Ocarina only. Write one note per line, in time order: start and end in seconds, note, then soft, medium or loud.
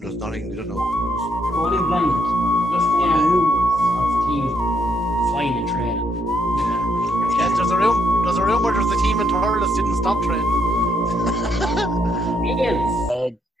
0.77 0.94 C6 medium
0.93 1.08 C#6 medium
1.07 1.20 C6 medium
1.19 1.30 A#5 medium
1.30 1.41 A#5 medium
1.42 1.51 C6 medium
1.52 1.66 C#6 medium
1.65 1.81 D#6 medium
1.79 3.77 C#6 medium
3.77 4.57 C#6 medium
4.56 6.02 A#5 medium
4.56 4.61 C6 medium
6.27 7.10 C6 medium
7.09 8.67 C#6 medium
8.66 10.03 C6 medium
10.03 11.32 C6 medium
11.62 13.09 A#5 medium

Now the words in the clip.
There's nothing. We don't know who's. You're going in blind. Just going on rumors of teams flying and training. Yes, there's a room. There's a rumor. There's a team in Thurles didn't stop training. Gales. Uh,